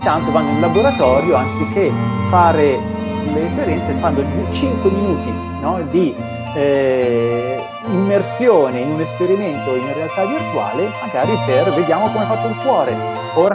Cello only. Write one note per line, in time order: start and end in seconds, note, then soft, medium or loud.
0.20 0.28 C3 soft
0.48 0.74 A2 soft
0.75 0.83 F2 soft
1.03 1.30 E2 medium
1.31 1.39 G2 soft
1.60 1.68 A2 soft
1.87 2.14 A#2 soft
2.14 2.42 G2 soft
2.43 2.51 F2 soft
2.71 5.93 F2 soft
6.18 6.91 A#2 soft
7.03 7.75 A#2 soft
7.87 8.58 A#2 soft
8.70 9.42 A#2 soft
9.55 10.27 A2 soft
10.39 11.10 A2 soft
11.23 11.93 A#2 medium
12.06 12.76 A#2 medium
12.89 13.49 A2 medium